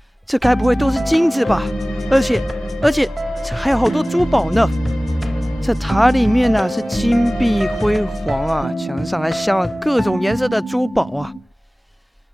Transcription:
0.43 A1 C3 G3 A3 B3 C4 G4 B4 G5, cajon bass, shaker
0.63 shaker
0.79 cajon bass
0.96 G1 E5, shaker
1.12 cajon slap, shaker
1.31 shaker
1.45 F1 F3 G3 G#3 D#4 F4 C5 D#5, cajon bass
1.66 shaker
1.80 cajon slap, shaker
2.00 shaker
2.13 C5, shaker
2.34 G1, cajon bass, shaker
2.48 D#1, cajon slap, shaker
2.69 shaker
2.82 D1 F3 D4 E4 C5 D5, cajon bass
3.02 shaker
3.17 E5, cajon slap, shaker
3.36 shaker
3.52 cajon bass
3.70 G1, shaker
3.85 F3 C4 E4, cajon slap, shaker
4.04 shaker
4.19 F1, cajon bass
4.39 cajon slap, shaker
4.52 C2 D#3 A#3 D4, shaker
4.72 shaker
4.85 cajon bass, shaker
5.07 D2, cajon slap, shaker
5.21 A#1, cajon slap, shaker
5.42 shaker
5.54 G1, cajon slap
5.75 shaker
5.88 A1 C3 G3 A3 B3 C4 G4 A4 G5, cajon bass, shaker
6.09 shaker
6.25 cajon bass
6.43 G1 E5, shaker
6.57 C5, cajon slap, shaker
6.77 shaker
6.91 F1 F3 G3 G#3 D#4 F4 G4 D#5, cajon bass
7.12 F5, cajon slap, shaker
7.26 shaker
7.45 shaker
7.60 D#5, shaker
7.80 G1, cajon bass, shaker
7.94 D#1, cajon slap, shaker
8.15 shaker
8.28 D1 C4 E4 D5 E5, cajon bass
8.48 shaker
8.62 F3 C4 E4
8.98 cajon bass
9.16 cajon slap
9.31 E5, cajon slap
9.64 cajon bass
9.99 G3 B3 C4 A5, cajon bass
10.31 cajon bass
10.54 cajon slap

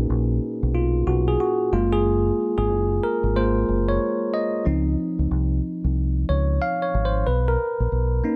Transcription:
Already playing: A#3 C#4 D#4 F#4 G#4
0.10 A#1
0.63 B1
0.75 F4
1.07 B1 F#4
1.28 G#4
1.40 F#4
1.73 F#1 G#3 A#3 F4
1.93 G#4
2.58 G#1 G#4
2.70 F#1
3.04 A#4
3.24 G#1
3.36 G#3 A#3 F4 C5
3.69 F#1
3.89 C#5
4.34 D#5
4.65 C#2 F3 C4 D#4
5.19 C#2
5.31 C2
5.84 C2
6.29 C#2 C#5
6.62 F5
6.82 C#5
6.94 G#1
7.05 C5
7.27 B1 B4
7.48 A#4
7.80 A#1
7.92 B1
8.24 A#3 C#4 D#4

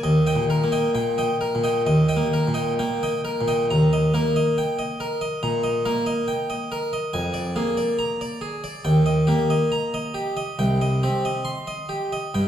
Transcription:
0.03 D#2 D#5
0.27 D#5 G5
0.36 A#2
0.50 A#4
0.64 A#3
0.72 D#5 G5
0.95 A#2 G5
1.18 D#5 G5
1.41 A#4
1.55 A#2
1.64 D#5 G5
1.86 D#2 D#5
2.09 D#5 G5
2.17 A#3
2.33 A#4
2.48 A#2
2.54 D#5 G5
2.79 A#3 G5
3.03 D#5 G5
3.25 A#4
3.41 A#2
3.48 D#5 G5
3.71 D#2 A#5
3.93 D#5
4.14 A#3 A#4
4.36 D#5
4.58 G5
4.79 D#5
5.00 A#4
5.21 D#5
5.43 A#2 A#5
5.63 D#5
5.85 A#3 A#4
6.06 D#5
6.28 G5
6.50 D#5
6.72 A#4
6.93 D#5
7.13 F2 G#5
7.34 D5
7.56 A#3 G#4
7.77 D5
7.99 A#5
8.21 D5
8.41 G#4
8.64 D5
8.85 D#2 G5
9.06 D#5
9.27 A#3 G4
9.50 D#5
9.72 A#5
9.94 D#5
10.14 G4
10.37 D#5
10.59 C2 G5
10.81 D#5
11.03 C4 G4
11.25 D#5
11.45 C6
11.67 D#5
11.89 G4
12.12 D#5
12.34 G2 G5

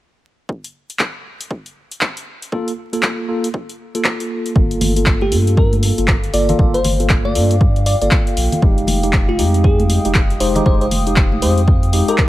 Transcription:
0.49 kick
0.64 closed hi-hat
0.90 closed hi-hat
0.99 kick, clap
1.41 closed hi-hat
1.51 kick
1.66 closed hi-hat
1.91 closed hi-hat
2.01 kick, clap
2.17 closed hi-hat
2.42 closed hi-hat
2.52 A#3 F4 A4, kick
2.68 closed hi-hat
2.93 A#3 F4 A4, closed hi-hat
3.03 kick, clap
3.28 A#3 F4 A4
3.44 closed hi-hat
3.54 kick
3.69 closed hi-hat
3.95 A#3 F4 A4, closed hi-hat
4.04 kick, clap
4.20 closed hi-hat
4.46 closed hi-hat
4.55 G1 A#3 F4 A4 F5 G5, kick
4.71 closed hi-hat
4.81 open hi-hat, high conga, low conga
4.96 A#3 F4 A4, closed hi-hat
5.06 kick, clap
5.21 G4, high conga
5.32 G2 A#3 F4 A4, open hi-hat
5.47 closed hi-hat
5.57 A#4, kick
5.73 closed hi-hat, high conga
5.83 open hi-hat
5.98 G1 A#3 F4 A4, closed hi-hat
6.08 kick, clap
6.24 closed hi-hat
6.34 G1 A#3 F4 A4 D5, open hi-hat
6.49 A#3 F4 A4, closed hi-hat, low conga
6.59 G1 A#3 F4 A4, kick
6.74 C5, closed hi-hat
6.84 open hi-hat, high conga, low conga
7.00 A#3 F4 A4, closed hi-hat
7.09 kick, clap
7.25 D5, high conga
7.35 G2 A#3 F4 A4, open hi-hat
7.51 closed hi-hat
7.61 kick
7.76 closed hi-hat
7.86 D5, open hi-hat
8.01 G1 A#3 F4 A4 D5, closed hi-hat
8.11 kick, clap
8.27 closed hi-hat
8.37 A#1, open hi-hat
8.52 closed hi-hat, low conga
8.62 F1 G#3 D#4 G4 D#6, kick
8.78 closed hi-hat
8.87 open hi-hat, high conga, low conga
9.03 G#3 D#4 G4, closed hi-hat
9.13 kick, clap
9.29 F4, high conga
9.38 F2 G#3 D#4 G4, open hi-hat
9.54 closed hi-hat
9.64 G#4, kick
9.79 closed hi-hat, high conga
9.90 open hi-hat
10.05 F1 G#3 D#4 G4, closed hi-hat
10.14 kick, clap
10.30 closed hi-hat
10.40 F1 G#3 D#4 G4 C5, open hi-hat
10.55 G#3 D#4 G4, closed hi-hat, low conga
10.66 F1 G#3 D#4 G4 C5, kick
10.81 C5, closed hi-hat
10.91 open hi-hat, high conga, low conga
11.07 G#3 D#4 G4, closed hi-hat
11.16 kick, clap
11.32 high conga
11.42 F2 G#3 D#4 G4 C5, open hi-hat
11.58 closed hi-hat
11.68 kick
11.83 closed hi-hat
11.93 G#3 D#4 G4, open hi-hat
12.08 G#3 D#4 G4 A#4, closed hi-hat
12.18 kick, clap

